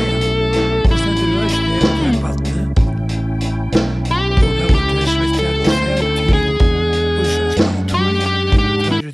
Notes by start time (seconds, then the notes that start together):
Already playing: B1 A3 C#4 E4 G4 A4
0.21 closed hi-hat
0.53 snare, closed hi-hat
0.84 A1, kick, closed hi-hat
0.91 E4
1.16 closed hi-hat
1.49 closed hi-hat
1.53 E4
1.81 C#2, snare, closed hi-hat
2.13 closed hi-hat
2.45 closed hi-hat
2.76 A1 C#4 E4 G5, kick, closed hi-hat
3.09 closed hi-hat
3.41 closed hi-hat
3.72 B1, snare, closed hi-hat
4.05 closed hi-hat
4.11 G4
4.37 kick, closed hi-hat
4.42 A4
4.69 C#2, kick, closed hi-hat
4.74 G4
5.01 closed hi-hat
5.07 E4
5.33 closed hi-hat
5.39 A4
5.64 D2, snare, closed hi-hat
5.70 C5
5.96 closed hi-hat
6.02 A4
6.28 kick, closed hi-hat
6.33 G#4
6.60 E2 G#3 D4 F#5, kick, closed hi-hat
6.93 closed hi-hat
7.24 closed hi-hat
7.56 F#2, snare, closed hi-hat
7.89 closed hi-hat
7.94 G4
8.20 closed hi-hat
8.26 G4
8.52 G#2, kick, closed hi-hat
8.58 G4
8.84 closed hi-hat
8.91 E4